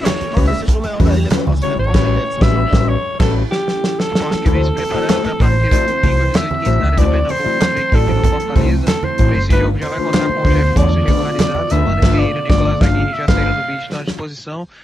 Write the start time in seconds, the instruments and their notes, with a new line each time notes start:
Already playing: string machine E3 G3 A3 C#4
0.05 alto saxophone C#5, muted clean electric guitar stroke, snare, clap, closed hi-hat, high conga
0.21 muted clean electric guitar stroke, muted fingered electric bass stroke, closed hi-hat
0.36 fingered electric bass C#2, clean electric guitar G3 C#4 F#4 B4, kick, open hi-hat
0.47 alto saxophone E5
0.52 muted clean electric guitar stroke
0.68 muted clean electric guitar stroke, kick, closed hi-hat, muted conga
0.84 muted clean electric guitar stroke, muted fingered electric bass stroke, closed hi-hat
0.99 fingered electric bass E2, clean electric guitar G3 C#4 F#4 B4, kick, open hi-hat, muted conga
1.16 muted clean electric guitar stroke
1.30 clean electric guitar G3 C#4 F#4 B4, muted fingered electric bass stroke, snare, clap, closed hi-hat, high conga
1.47 fingered electric bass C#2, muted clean electric guitar stroke, high conga
1.62 clean electric guitar G3 C#4 F#4 C#5, alto saxophone C#5, closed hi-hat
1.78 fingered electric bass G#1, alto saxophone C#5, muted clean electric guitar stroke
1.94 fingered electric bass A1, clean electric guitar G3 C#4 F#4 B4, kick, snare, crash
2.41 fingered electric bass A1, clean electric guitar G3 C#4 F#4 B4, alto saxophone E5, kick, snare
2.73 fingered electric bass A1, clean electric guitar G3 C#4 F#4 B4, kick, snare
2.89 alto saxophone C#5
3.19 fingered electric bass A1, clean electric guitar G3 C#4 F#4 B4, alto saxophone A4, kick, snare, crash
3.51 alto saxophone G4, snare
3.68 snare
3.84 snare
3.99 alto saxophone A4, snare
4.15 snare
4.31 snare
4.45 fingered electric bass D2, string machine E3 F#3 A3 C4, clean electric guitar A3 E4 F#4 C5, alto saxophone A4, kick, closed hi-hat, muted conga
4.77 muted clean electric guitar stroke, open hi-hat, muted conga
4.93 clean electric guitar A3 E4 F#4 C5, muted fingered electric bass stroke
5.08 clean electric guitar A3 E4 F#4 C5, snare, clap, closed hi-hat, high conga
5.24 muted clean electric guitar stroke, muted fingered electric bass stroke, closed hi-hat
5.40 fingered electric bass A1, clean electric guitar A3 E4 F#4 C5, alto saxophone C5, kick, open hi-hat
5.56 muted clean electric guitar stroke
5.71 clean electric guitar A3 E4 F#4 D5, kick, closed hi-hat, muted conga
5.88 muted clean electric guitar stroke, closed hi-hat
6.03 fingered electric bass C2, clean electric guitar A3 E4 F#4 C5, kick, open hi-hat, muted conga
6.19 muted clean electric guitar stroke
6.34 alto saxophone E5, muted clean electric guitar stroke, snare, clap, closed hi-hat, high conga
6.50 muted clean electric guitar stroke, high conga
6.65 fingered electric bass A1, clean electric guitar A3 E4 F#4 C5, closed hi-hat
6.82 fingered electric bass C#2, muted clean electric guitar stroke
6.98 fingered electric bass D2, clean electric guitar A3 E4 F#4 C5, alto saxophone D5, kick, closed hi-hat, muted conga
7.29 alto saxophone C5, muted clean electric guitar stroke, open hi-hat, muted conga
7.45 clean electric guitar A3 E4 F#4 D5, muted fingered electric bass stroke
7.61 muted clean electric guitar stroke, snare, clap, closed hi-hat, high conga
7.76 muted clean electric guitar stroke, muted fingered electric bass stroke, closed hi-hat
7.92 fingered electric bass A1, clean electric guitar A3 E4 F#4 D5, alto saxophone A4, kick, open hi-hat
8.08 clean electric guitar A3 E4 F#4 C5, low conga
8.24 muted clean electric guitar stroke, kick, closed hi-hat, muted conga, low conga
8.40 muted clean electric guitar stroke, closed hi-hat
8.55 fingered electric bass C2, clean electric guitar A3 E4 F#4 C5, kick, open hi-hat, muted conga, low conga
8.72 muted clean electric guitar stroke
8.87 alto saxophone A4, muted clean electric guitar stroke, snare, clap, closed hi-hat, high conga
9.03 alto saxophone C5, muted clean electric guitar stroke, high conga
9.18 fingered electric bass A1, clean electric guitar A3 E4 F#4 C5, kick, closed hi-hat
9.34 fingered electric bass F#1, alto saxophone C5, muted clean electric guitar stroke
9.50 fingered electric bass G1, string machine B2 D3 F4, clean electric guitar A3 D4 F4 B4, alto saxophone B4, kick, closed hi-hat, muted conga
9.82 alto saxophone C5, muted clean electric guitar stroke, open hi-hat, muted conga
9.98 clean electric guitar A3 D4 F4 B4, muted fingered electric bass stroke
10.13 clean electric guitar A3 D4 F4 B4, snare, clap, closed hi-hat, high conga
10.29 muted fingered electric bass stroke, muted clean electric guitar stroke
10.45 fingered electric bass D2, clean electric guitar A3 D4 F4 B4, kick, open hi-hat
10.62 muted clean electric guitar stroke
10.76 fingered electric bass E2, clean electric guitar A3 D4 F4 C#5, alto saxophone D5, kick, closed hi-hat, muted conga
10.93 muted clean electric guitar stroke
11.08 clean electric guitar A3 D4 F4 B4, kick, open hi-hat, muted conga
11.24 muted clean electric guitar stroke
11.39 alto saxophone D5, muted clean electric guitar stroke, snare, clap, closed hi-hat, high conga
11.55 muted clean electric guitar stroke, high conga
11.70 fingered electric bass D2, clean electric guitar A3 D4 F4 B4, alto saxophone E5, closed hi-hat
11.87 fingered electric bass F#1, muted clean electric guitar stroke
12.02 fingered electric bass G1, clean electric guitar A3 D4 F4 B4, kick, snare, crash
12.19 alto saxophone D5
12.50 fingered electric bass G1, clean electric guitar A3 D4 F4, alto saxophone D5, kick, snare
12.81 fingered electric bass G1, clean electric guitar A3 D4 F4, alto saxophone F5, kick, snare
13.13 alto saxophone E5
13.28 fingered electric bass G1, clean electric guitar A3 D4 F4 B4, alto saxophone F5, kick, snare, crash
13.92 snare
14.08 snare